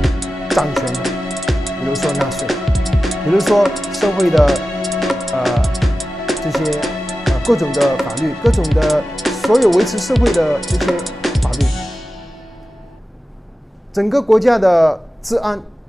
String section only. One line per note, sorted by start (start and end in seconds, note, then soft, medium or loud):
0.00 11.57 F#3 medium
0.00 11.57 C#4 medium
0.00 11.57 F#4 medium
0.04 2.92 E5 medium
2.93 5.82 C#5 medium
5.82 8.71 E5 medium
8.71 11.60 B4 medium
11.61 11.78 F#3 medium
11.61 11.78 C#4 medium
11.61 11.78 F#4 medium
11.61 11.78 F#5 medium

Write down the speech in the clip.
掌权的，比如说纳税，比如说社会的呃这些呃各种的法律，各种的所有维持社会的这些法律。整个国家的治安、